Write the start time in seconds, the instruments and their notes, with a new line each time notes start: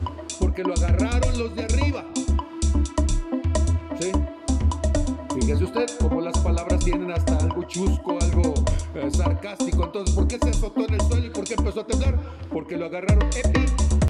Already playing: synth drone E4
0.06 high woodblock
0.30 open hi-hat
0.42 analog synth bass D2, synth pluck D4, closed hi-hat
0.65 synth pluck D4, high woodblock
0.76 analog synth bass D2, open hi-hat
0.88 analog synth bass D2, mid tom
0.99 synth pluck C4, closed hi-hat
1.12 analog synth bass D2, closed hi-hat
1.23 analog synth bass D1, mid tom, open hi-hat, high woodblock, low woodblock
1.35 closed hi-hat
1.58 synth pluck D4
1.69 analog synth bass D2, open hi-hat
1.81 analog synth bass F2, synth pluck D4, high woodblock
2.15 synth pluck C4, open hi-hat
2.28 analog synth bass D2, closed hi-hat
2.39 high woodblock
2.62 analog synth bass D2, open hi-hat
2.74 analog synth bass D2, synth pluck D4
2.85 closed hi-hat
2.98 analog synth bass D2, synth pluck D4, closed hi-hat, high woodblock, low woodblock
3.09 analog synth bass D1, open hi-hat
3.32 synth pluck C4
3.44 mid tom
3.55 analog synth bass D2, open hi-hat, high woodblock, low woodblock
3.67 analog synth bass F2, closed hi-hat
3.91 synth pluck D4
4.02 open hi-hat
4.14 analog synth bass D2, synth pluck D4, closed hi-hat, high woodblock
4.48 analog synth bass D2, synth pluck C4, open hi-hat
4.60 analog synth bass D2, mid tom
4.71 closed hi-hat, high woodblock
4.84 analog synth bass D2, closed hi-hat, low woodblock
4.94 analog synth bass D1, synth pluck D4, mid tom, open hi-hat, low woodblock
5.07 synth pluck C4, closed hi-hat
5.30 synth pluck D4, closed hi-hat, high woodblock
5.41 analog synth bass D2, synth pluck A3, open hi-hat
5.54 analog synth bass F2
5.77 synth pluck D4, high woodblock
5.88 open hi-hat
6.00 analog synth bass D2, closed hi-hat
6.11 synth pluck C4
6.34 analog synth bass D2, open hi-hat, high woodblock
6.47 analog synth bass D2
6.58 closed hi-hat
6.70 analog synth bass D2, synth pluck D4, closed hi-hat, low woodblock
6.81 analog synth bass D1, open hi-hat
6.93 synth pluck D4, high woodblock
7.16 mid tom
7.27 analog synth bass D2, synth pluck C4, open hi-hat, low woodblock
7.40 analog synth bass F2, closed hi-hat
7.51 high woodblock
7.74 open hi-hat
7.86 analog synth bass D2, synth pluck D4, closed hi-hat
8.09 synth pluck D4, high woodblock
8.20 analog synth bass D2, open hi-hat
8.33 analog synth bass D2, mid tom
8.44 synth pluck C4, closed hi-hat
8.56 analog synth bass D2, closed hi-hat
8.67 analog synth bass D1, mid tom, open hi-hat, high woodblock, low woodblock
8.79 closed hi-hat
9.02 synth pluck D4
9.13 analog synth bass D2, open hi-hat
9.26 analog synth bass F2, synth pluck D4, high woodblock
9.60 synth pluck C4, open hi-hat
9.72 analog synth bass D2, closed hi-hat
9.83 high woodblock
10.06 analog synth bass D2, open hi-hat
10.19 analog synth bass D2, synth pluck D4
10.30 closed hi-hat
10.42 analog synth bass D2, synth pluck D4, closed hi-hat, high woodblock, low woodblock
10.53 analog synth bass D1, open hi-hat
10.76 synth pluck C4
10.88 mid tom
10.99 analog synth bass D2, open hi-hat, high woodblock, low woodblock
11.12 analog synth bass F2, closed hi-hat
11.35 synth pluck D4, closed hi-hat
11.46 open hi-hat
11.58 analog synth bass D2, synth pluck D4, closed hi-hat, high woodblock
11.92 analog synth bass D2, synth pluck C4, open hi-hat
12.05 analog synth bass D2, mid tom
12.51 synth pluck D4
12.74 synth pluck D4
13.09 kick, closed hi-hat
13.21 synth pluck D4, cross-stick, high woodblock
13.32 open hi-hat
13.44 analog synth bass D2, closed hi-hat, low woodblock
13.55 synth pluck C4, kick, cross-stick
13.67 closed hi-hat
13.78 analog synth bass D2, open hi-hat, high woodblock
13.91 analog synth bass D2, closed hi-hat
14.02 kick, closed hi-hat, low woodblock